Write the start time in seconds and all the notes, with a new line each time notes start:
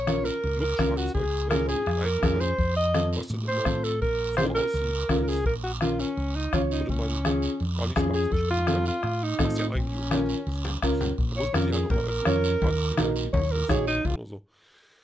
Already playing: A#1 C#5
0.07 C#4 F4 A#4, bombo rim, high conga, short guiro
0.25 A#4, short guiro
0.44 C#2, high conga, long guiro
0.61 A#4
0.78 C#2 C#4 F4 A#4, bombo low, bombo rim, high conga, short guiro
0.97 F#4, short guiro
1.15 C#2 G#4, bombo low, high conga, long guiro
1.50 C#4 F4 G#4 A#4, bombo rim, high conga, short guiro
1.69 G#4, short guiro
1.86 F2, bombo rim, high conga, long guiro
2.04 A#4
2.22 F2 C#4 F4 G#4, bombo low, bombo rim, high conga, short guiro
2.41 C5, short guiro
2.58 F2, bombo low, high conga, long guiro
2.77 D#5
2.94 C4 F4 A4, bombo rim, high conga, short guiro
3.13 short guiro
3.30 A2, high conga, long guiro
3.48 C5
3.65 A2 C4 F4 A4, bombo low, bombo rim, high conga, short guiro
3.84 A4, short guiro
4.01 A#1 A#4, bombo low, high conga, long guiro
4.37 C#4 F4 A#4 C5, bombo rim, high conga, short guiro
4.55 A#4, short guiro
4.74 C#2, high conga, long guiro
5.09 C#2 C#4 F4 A#4, bombo low, bombo rim, high conga, short guiro
5.24 A#4
5.28 G#4, short guiro
5.45 A#1 A#4, bombo low, high conga, long guiro
5.64 F#4
5.81 C#4 F4 A#4, bombo rim, high conga, short guiro
5.99 C#4, short guiro
6.17 C#2, high conga, long guiro
6.36 D#4
6.53 C#2 C#4 F4 C#5, bombo low, bombo rim, high conga, short guiro
6.71 D#4, short guiro
6.89 C#2 C#4, bombo low, high conga, long guiro
7.25 C#4 F4 G#4, bombo rim, high conga, short guiro
7.42 short guiro
7.60 F2, high conga, long guiro
7.96 F2 C#4 F4 G#4, bombo low, bombo rim, high conga, short guiro
8.14 G#4, short guiro
8.32 F2 A4, bombo low, high conga, long guiro
8.51 F4
8.67 C4 F4 A4, bombo rim, high conga, short guiro
8.86 F4, short guiro
9.03 A2, bombo rim, high conga, long guiro
9.23 D#4
9.39 A2 C4 F4 A4, bombo low, bombo rim, high conga, short guiro
9.57 D#4, short guiro
9.75 A#1 C#4, bombo low, high conga, long guiro
10.10 C#4 F4 A#4, bombo rim, high conga, short guiro
10.29 short guiro
10.47 C#2, long guiro
10.65 low conga
10.82 C#2 C#4 F4 A#4, bombo low, bombo rim, short guiro
11.01 low conga, short guiro
11.18 A#1, bombo low, high conga, long guiro
11.37 C#5
11.54 F2 C#4 F4 A#4, bombo rim, high conga, short guiro
11.72 G#4, short guiro
11.90 A#1 A#4, bombo low, high conga, low conga, long guiro
12.09 A#4
12.25 F2 C#4 F4 C#5, bombo rim, high conga, short guiro
12.44 short guiro
12.62 D#2, bombo low, high conga, low conga, long guiro
12.97 A#1 D#4 F#4 A#4, bombo rim, high conga, short guiro
13.16 short guiro
13.33 D#2 C#5, bombo low, high conga, low conga, long guiro
13.52 A#4
13.68 A#1 D#4 F#4 G#4 C#5, bombo low, bombo rim, high conga, low conga, short guiro
13.87 D#4, short guiro
14.05 C#2 F4, bombo low, high conga, long guiro